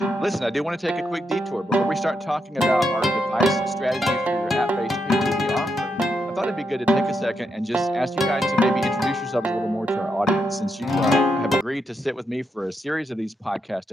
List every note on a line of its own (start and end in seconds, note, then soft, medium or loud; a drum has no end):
0.00 0.88 G3 medium
0.89 1.31 F3 medium
1.31 1.72 G3 medium
1.72 2.59 G3 medium
1.72 taiko rim medium
1.72 taiko high medium
2.58 3.02 F3 medium
2.58 2.88 C5 loud
2.58 taiko high soft
2.82 3.10 C#5 medium
3.02 3.42 G3 medium
3.02 3.52 C5 loud
3.40 4.26 G3 medium
3.40 taiko rim medium
3.40 taiko high medium
3.46 4.07 C#5 medium
3.92 4.08 G#5 soft
3.92 4.13 C6 soft
4.02 5.46 F5 medium
4.02 4.57 G5 soft
4.06 5.78 C5 medium
4.06 5.73 C#5 medium
4.26 4.69 F3 medium
4.51 4.96 G#4 medium
4.69 5.11 G3 medium
4.90 5.18 G4 medium
5.10 5.99 G3 medium
5.10 5.21 G#4 medium
5.10 taiko rim medium
5.10 taiko high medium
5.21 5.25 G#4 medium
5.25 5.31 G#4 medium
5.32 5.39 G#4 medium
5.40 5.48 G#4 medium
5.49 5.56 G#4 medium
5.53 5.67 G#4 medium
5.53 taiko rim soft
5.67 5.83 G#4 soft
5.77 7.81 G4 medium
5.98 6.43 F3 medium
5.98 7.73 C5 medium
5.98 taiko high soft
6.44 6.87 G3 medium
6.88 7.74 G3 medium
6.88 taiko rim soft
6.88 taiko high soft
7.75 8.17 F3 medium
8.18 8.60 G3 medium
8.18 8.48 C#5 loud
8.42 10.13 C5 medium
8.58 9.44 G3 medium
8.58 taiko rim medium
8.58 taiko high medium
8.82 9.08 G#4 medium
8.99 11.03 G4 medium
8.99 taiko rim soft
9.45 9.87 F3 medium
9.88 10.27 G3 medium
10.28 11.12 G3 medium
10.28 taiko rim medium
10.28 taiko high medium
10.82 11.10 C3 soft
10.88 11.08 C#3 soft
10.88 11.17 F3 soft
10.93 11.10 G3 soft
10.97 11.17 G#3 soft
11.02 11.61 C4 soft
11.02 11.58 C#4 medium
11.07 11.61 F4 medium
11.11 11.53 F3 medium
11.11 11.61 G4 medium
11.11 11.61 G#4 medium
11.52 11.61 G3 medium
11.52 11.61 C5 loud